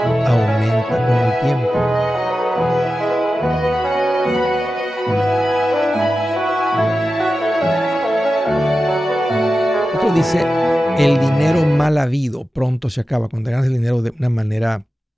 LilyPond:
<<
  \new Staff \with { instrumentName = "Violin section" } { \time 4/4 \key b \mixolydian \tempo 4 = 142 a'16 cis''16 e''16 a''16 e''16 cis''16 a'16 cis''16 gis'16 b'16 e''16 gis''16 e''16 b'16 gis'16 b'16 | a'16 b'16 dis''16 fis''16 dis''16 b'16 a'16 b'16 gis'16 b'16 e''16 gis''16 e''16 b'16 gis'16 b'16 | b'16 dis''16 fis''16 b''16 fis''16 dis''16 b'16 dis''16 fis''16 b''16 fis''16 dis''16 b'16 dis''16 fis''16 b''16 | \key e \mixolydian b'16 e''16 gis''16 b''16 gis''16 e''16 b'16 e''16 gis''16 b''16 gis''16 e''16 b'16 e''16 gis''16 b''16 |
a'16 cis''16 e''16 a''16 e''16 cis''16 a'16 cis''16 e''16 a''16 e''16 cis''16 a'16 cis''16 e''16 a''16 | a'16 d''16 fis''16 a''16 fis''16 d''16 a'16 d''16 fis''16 a''16 fis''16 d''16 a'16 d''16 fis''16 a''16 | a'16 b'16 e''16 a''16 e''16 b'16 a'16 b'16 gis'16 b'16 e''16 gis''16 e''16 b'16 gis'16 b'16 | }
  \new Staff \with { instrumentName = "Violin section" } { \time 4/4 \key b \mixolydian cis''2 b'2~ | b'1 | b'1~ | \key e \mixolydian b'1 |
cis''1 | d''1 | b'2.~ b'8 r8 | }
  \new Staff \with { instrumentName = "Viola section" } { \time 4/4 \key b \mixolydian e'1 | dis'2 e'2 | fis'1 | \key e \mixolydian e'1~ |
e'1 | fis'1 | e'2.~ e'8 r8 | }
  \new Staff \with { instrumentName = "Bassoon" } { \time 4/4 \key b \mixolydian a8 b8 cis'8 a8 b4. r8 | gis4 fis4 b4 gis8. a16 | b8 b8 cis'4 b4. r8 | \key e \mixolydian b4. d'8 e'4 fis'4 |
e'4 fis'8 e'8 cis'4 a8 cis'8 | a4 fis8 b8 a4 gis8 fis8 | e2. r4 | }
  \new Staff \with { instrumentName = "Cello section" } { \clef bass \time 4/4 \key b \mixolydian e,4 r4 e,4 r4 | e,4 r4 e,4 r4 | dis,4 r4 dis,4 r4 | \key e \mixolydian gis,4 r4 gis,4 r4 |
a,4 r4 e,4 r4 | d,4 r4 a,4 r4 | e,4 e,8 fis,8 gis,4 e,4 | }
  \new Staff \with { instrumentName = "Double bass section" } { \clef bass \time 4/4 \key b \mixolydian e,,4 r4 e,,4 r4 | e,,4 r4 e,,4 r4 | dis,4 r2. | \key e \mixolydian gis,,4 r2. |
a,,4 r2. | d,4 r2. | e,,4 r4 e,,4 r4 | }
>>